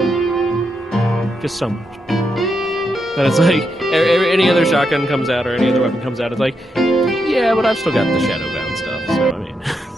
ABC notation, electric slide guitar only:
X:1
M:4/4
L:1/8
Q:"Swing 16ths" 1/4=103
K:Cmix
V:1 name="Electric slide guitar"
F2 z4 z E | G2 B2 A G2 A- | A2 z4 z F | G2 c2 c4 |]